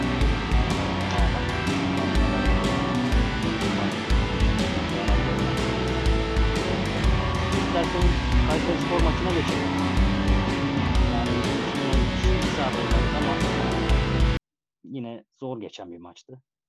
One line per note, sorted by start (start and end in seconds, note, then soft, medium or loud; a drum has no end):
0.00 0.20 B1 medium
0.00 0.19 E2 medium
0.00 0.20 B2 medium
0.00 0.19 F#3 soft
0.00 0.19 G3 soft
0.00 0.20 D4 medium
0.00 0.67 G4 medium
0.00 0.67 E5 medium
0.00 ride medium
0.21 0.68 D2 medium
0.21 0.49 E2 medium
0.21 0.49 B2 medium
0.21 kick loud
0.21 ride medium
0.52 0.68 E2 medium
0.52 0.69 B2 medium
0.52 kick medium
0.52 ride medium
0.69 0.97 E2 medium
0.69 1.17 F#2 medium
0.69 0.97 C#3 loud
0.69 snare loud
0.69 ride medium
0.98 1.17 E2 medium
0.98 1.17 B2 medium
0.98 1.02 C#5 medium
0.98 ride medium
1.03 1.18 B4 medium
1.03 1.18 D5 medium
1.18 1.46 E2 medium
1.18 1.66 E2 medium
1.18 1.46 B2 medium
1.18 1.34 B4 medium
1.18 1.35 D5 medium
1.18 kick loud
1.18 ride medium
1.37 1.51 B4 medium
1.37 1.52 D5 medium
1.48 1.65 E2 medium
1.48 1.65 B2 medium
1.48 ride medium
1.53 1.67 G4 medium
1.53 1.68 E5 medium
1.66 1.94 E2 medium
1.66 2.14 F#2 medium
1.66 1.94 C#3 medium
1.66 1.83 G4 medium
1.66 1.84 E5 medium
1.66 snare loud
1.66 ride medium
1.85 2.00 G4 medium
1.85 1.99 E5 medium
1.97 2.14 E2 medium
1.97 2.14 B2 medium
1.97 3.09 F#3 medium
1.97 3.09 G3 soft
1.97 3.09 D4 medium
1.97 2.15 E5 medium
1.97 ride medium
2.01 2.16 G5 medium
2.15 2.43 E2 medium
2.15 2.63 G2 medium
2.15 2.43 B2 medium
2.15 2.32 E5 medium
2.15 2.33 G5 medium
2.15 kick loud
2.15 ride medium
2.33 2.48 E5 medium
2.33 2.49 G5 medium
2.45 2.62 E2 medium
2.45 2.63 B2 medium
2.45 kick medium
2.45 ride medium
2.50 2.75 E5 medium
2.63 2.91 E2 medium
2.63 3.12 B2 medium
2.63 2.92 C#3 medium
2.63 snare loud
2.63 ride medium
2.94 3.11 E2 medium
2.94 3.12 B2 medium
2.94 ride medium
3.04 snare soft
3.12 3.60 A2 medium
3.12 3.41 A2 medium
3.12 3.49 C3 medium
3.12 3.41 E3 medium
3.12 3.49 G3 medium
3.12 3.50 B3 medium
3.12 kick loud
3.12 ride medium
3.42 3.60 A2 medium
3.42 3.60 E3 medium
3.42 3.62 G5 medium
3.42 ride medium
3.61 3.90 G2 medium
3.61 3.89 A2 medium
3.61 3.90 F#3 medium
3.61 3.79 E5 medium
3.61 snare loud
3.61 ride medium
3.79 3.95 D5 medium
3.91 4.09 A2 medium
3.91 4.09 E3 medium
3.91 3.96 G#4 medium
3.91 muted fingered electric bass stroke soft
3.91 ride medium
3.96 4.59 A4 medium
4.09 4.58 F#2 medium
4.09 4.38 A2 medium
4.09 4.38 C3 soft
4.09 4.39 E3 medium
4.09 4.37 G3 soft
4.09 4.38 B3 medium
4.09 kick loud
4.09 ride loud
4.40 4.58 A2 medium
4.40 4.58 E3 medium
4.40 kick medium
4.40 ride medium
4.58 4.88 E2 medium
4.58 4.87 A2 medium
4.58 4.87 F#3 medium
4.58 4.75 G4 medium
4.58 snare loud
4.58 ride medium
4.77 4.92 E4 medium
4.89 5.07 A2 medium
4.89 5.07 E3 medium
4.89 5.08 D4 medium
4.89 muted fingered electric bass stroke soft
4.89 ride medium
5.07 5.56 C2 medium
5.07 5.36 A2 medium
5.07 5.44 C3 medium
5.07 5.36 E3 medium
5.07 5.44 G3 soft
5.07 5.44 B3 medium
5.07 5.25 D4 medium
5.07 kick loud
5.07 ride medium
5.26 6.68 A3 loud
5.38 5.56 A2 medium
5.38 5.56 E3 medium
5.38 ride medium
5.57 6.05 B1 medium
5.57 5.85 A2 medium
5.57 5.85 F#3 medium
5.57 snare loud
5.57 ride medium
5.87 6.04 A2 medium
5.87 6.05 E3 medium
5.87 ride medium
6.06 6.53 A1 medium
6.06 6.34 A2 medium
6.06 6.34 E3 medium
6.06 kick loud
6.06 ride medium
6.36 6.53 A2 medium
6.36 6.54 E3 medium
6.36 kick medium
6.36 ride medium
6.55 7.02 G1 medium
6.55 6.83 A2 medium
6.55 6.83 F#3 medium
6.55 snare loud
6.55 ride medium
6.85 7.02 A2 medium
6.85 7.03 E3 medium
6.85 ride medium
6.95 snare soft
7.04 7.51 E1 medium
7.04 7.32 E2 medium
7.04 7.32 B2 medium
7.04 7.79 F#3 medium
7.04 7.80 G3 medium
7.04 7.80 D4 medium
7.04 kick loud
7.04 ride loud
7.34 7.51 E2 medium
7.34 7.52 B2 medium
7.34 ride medium
7.52 8.00 A1 loud
7.52 7.81 E2 medium
7.52 7.81 C#3 medium
7.52 snare loud
7.52 ride loud
7.83 8.00 E2 medium
7.83 8.00 B2 medium
7.83 ride medium
8.01 8.49 B1 medium
8.01 8.30 E2 medium
8.01 8.30 B2 medium
8.01 kick loud
8.01 ride loud
8.32 8.49 E2 medium
8.32 8.49 B2 medium
8.32 8.36 C#5 medium
8.32 kick medium
8.32 ride medium
8.37 8.52 D5 loud
8.50 8.79 D2 medium
8.50 8.78 E2 medium
8.50 8.78 C#3 loud
8.50 8.68 B4 medium
8.50 snare loud
8.50 ride loud
8.69 8.84 D5 medium
8.81 8.98 E2 medium
8.81 8.99 B2 medium
8.81 muted fingered electric bass stroke soft
8.81 ride medium
8.85 9.00 A4 medium
8.97 9.27 E2 medium
8.97 9.47 E2 medium
8.97 9.27 B2 medium
8.97 9.00 C#5 medium
8.97 kick loud
8.97 ride medium
9.01 9.16 D5 loud
9.17 9.32 B4 medium
9.30 9.47 E2 medium
9.30 9.47 B2 medium
9.30 9.49 D5 medium
9.30 ride medium
9.48 9.76 E2 medium
9.48 9.96 F#2 medium
9.48 9.77 C#3 loud
9.48 9.65 A4 medium
9.48 snare loud
9.48 ride medium
9.66 10.13 E4 medium
9.77 9.96 E2 medium
9.77 9.96 B2 medium
9.77 10.91 F#3 medium
9.77 10.91 G3 medium
9.77 10.92 D4 medium
9.77 ride medium
9.97 10.25 E2 medium
9.97 10.45 G2 medium
9.97 10.25 B2 medium
9.97 kick loud
9.97 ride medium
10.28 10.45 E2 medium
10.28 10.45 B2 medium
10.28 kick medium
10.28 ride medium
10.46 10.74 E2 medium
10.46 10.75 A2 medium
10.46 10.74 C#3 loud
10.46 snare medium
10.62 high tom medium
10.77 10.94 E2 medium
10.77 10.94 B2 medium
10.77 muted fingered electric bass stroke soft
10.77 mid tom medium
10.86 floor tom medium
10.95 11.23 B2 medium
10.95 11.43 B2 medium
10.95 11.23 F#3 medium
10.95 kick loud
10.95 ride medium
11.25 11.43 B2 medium
11.25 11.90 D#3 medium
11.25 11.43 F#3 medium
11.25 11.90 A3 medium
11.25 11.91 D4 medium
11.25 ride medium
11.44 11.92 A2 medium
11.44 11.73 B2 medium
11.44 11.73 G#3 medium
11.44 snare loud
11.44 ride loud
11.75 11.92 B2 medium
11.75 11.92 F#3 medium
11.75 ride medium
11.93 12.22 F#2 medium
11.93 12.21 B2 medium
11.93 12.22 F#3 medium
11.93 kick loud
11.93 ride loud
12.23 12.41 B2 medium
12.23 12.41 F#3 medium
12.23 12.28 C#5 medium
12.23 kick medium
12.23 ride medium
12.28 12.43 D5 loud
12.42 12.91 D2 medium
12.42 12.71 B2 medium
12.42 12.71 G#3 medium
12.42 12.60 B4 medium
12.42 snare loud
12.42 ride loud
12.61 12.76 D5 medium
12.73 12.90 B2 medium
12.73 12.90 F#3 medium
12.73 12.92 A4 medium
12.73 ride medium
12.89 13.39 A1 medium
12.89 13.20 A2 medium
12.89 14.37 E3 medium
12.89 13.20 E3 medium
12.89 13.89 G3 medium
12.89 13.89 B3 medium
12.89 12.92 C#5 medium
12.89 kick loud
12.89 ride medium
12.93 13.09 D5 loud
13.09 13.25 A4 medium
13.22 13.39 A2 medium
13.22 13.40 E3 medium
13.22 13.41 D5 medium
13.22 ride medium
13.40 13.88 B1 loud
13.40 13.69 A2 medium
13.40 13.69 F#3 loud
13.40 13.57 A4 medium
13.40 snare loud
13.40 ride medium
13.57 14.03 A3 medium
13.57 14.05 C4 medium
13.71 13.88 A2 medium
13.71 13.88 E3 medium
13.71 ride medium
13.89 14.37 C2 medium
13.89 14.18 A2 medium
13.89 14.17 C3 medium
13.89 14.18 E3 medium
13.89 14.17 G3 soft
13.89 14.17 B3 medium
13.89 kick loud
13.89 ride loud
14.20 14.37 A2 medium
14.20 14.37 E3 medium
14.20 kick medium
14.20 ride medium